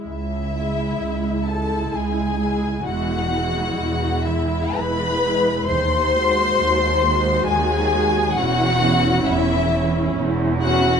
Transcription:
X:1
M:3/4
L:1/8
Q:1/4=66
K:C#m
V:1 name="Violin section"
e3 a g2 | f3 e b2 | ^b4 g2 | f2 e2 z f |]
V:2 name="Violin section"
E3 A G2 | F3 E B2 | ^B4 G2 | F2 E2 z F |]
V:3 name="Viola section"
z [G,E]2 [G,E]2 [G,E] | [G,E] [G,E]2 [G,E]2 [G,E] | z [G,F]2 [G,F]2 [G,F] | [CE] [CE]2 [CE]2 [CE] |]
V:4 name="Cello section" clef=bass
C,,2 C,,2 C,,2 | E,,2 E,,2 E,,2 | D,,2 D,,2 D,,2 | E,,2 E,,2 E,,2 |]
V:5 name="Double bass section" clef=bass
C,,2 C,,2 C,,2 | E,,,2 E,,,2 E,,,2 | D,,2 D,,2 D,,2 | E,,,2 E,,,2 E,,,2 |]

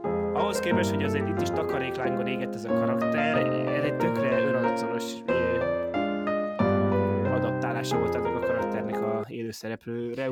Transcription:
X:1
M:2/4
L:1/16
Q:1/4=91
K:Bbdor
V:1 name="Grand piano"
A2 B c B2 =A G | F A G2 F4 | d2 e f e2 =d c | B d c2 B4 |
[K:Fdor] c2 d2 f2 e2 | d2 =B2 c4 | A2 B c B2 A2 |]
V:2 name="Grand piano"
[F,,A,CF]4 [G,,G,B,=E]4 | F,,4 [A,C]4 | [B,,B,DF]4 [C,=A,CE]4 | B,,4 [B,DF]4 |
[K:Fdor] F,,4 [A,DF]4 | [G,,G,=B,F]4 [C,G,CE]4 | F,,4 [A,CF]4 |]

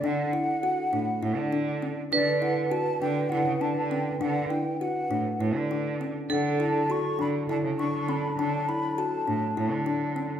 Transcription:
X:1
M:7/8
L:1/16
Q:1/4=101
K:D
V:1 name="Flute"
f12 z2 | d2 f2 a2 g2 f2 a2 g2 | f2 g2 f4 z6 | f2 a2 c'2 b2 a2 c'2 b2 |
a2 b2 a4 z6 |]
V:2 name="Vibraphone"
A12- A2 | B12- B2- | B12 z2 | A12- A2- |
A12- A2 |]
V:3 name="Kalimba"
D2 E2 F2 D2 E2 D2 C2 | D2 E2 F2 D2 E2 D2 C2 | D2 E2 F2 D2 E2 D2 C2 | D2 E2 F2 D2 E2 D2 C2 |
D2 E2 F2 D2 E2 D2 C2 |]
V:4 name="Woodwind section" clef=bass
z12 z2 | z12 z2 | z12 z2 | [D,F,D]12- [D,F,D]2- |
[D,F,D]12- [D,F,D]2 |]
V:5 name="Cello" clef=bass
D,2 z4 A,, z A,, D,4- D, | D,6 D,2 D, C, D, D,3 | D,2 z4 A,, z A,, D,4- D, | D,6 D,2 D, C, D, D,3 |
D,2 z4 A,, z A,, D,4- D, |]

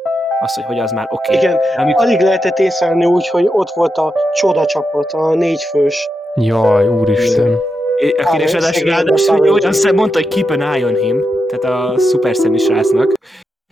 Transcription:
X:1
M:4/4
L:1/16
Q:1/4=73
K:G
V:1 name="Synth keys"
e g4- g c e f4- f z3 | z4 d4- d z6 z | B4- B z6 z G4- | G z B4- B z3 F2 E G3 |]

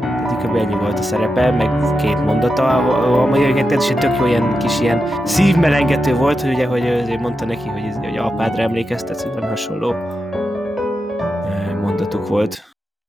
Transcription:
X:1
M:3/4
L:1/16
Q:1/4=131
K:Bdor
V:1 name="Grand piano"
f F [db] F,, b F [db] F,, f F [db] F,, | f F [db] D, b F [db] D, f F [db] D, | [K:F#m] g G [db] B,, b G [db] B,, g G [db] B,, | ^e ^E [db] G,, b E [db] G,, e E [db] G,, |
f F [da] A,, a F [da] A,, f F [da] A,, | f F [fa] C, a F [fa] C, g G [^eg] G,, | f4 e d c2 e4 | d4 c2 d c B3 c |
d6 A2 B4 |]
V:2 name="Grand piano" clef=bass
B,,,4 [F,D]4 [F,D]4 | D,,4 [F,D]4 [F,D]4 | [K:F#m] B,,,4 [G,D]4 [G,D]4 | C,,4 [^E,D]4 [E,D]4 |
D,,4 [F,D]4 [F,D]4 | C,,4 F,4 [C,,G,]4 | F,,4 [A,CF]4 [A,CF]4 | F,,4 [G,B,G]4 [G,B,G]4 |
=F,,4 [_A,_C_A]4 [^F,,=A,^CF]4 |]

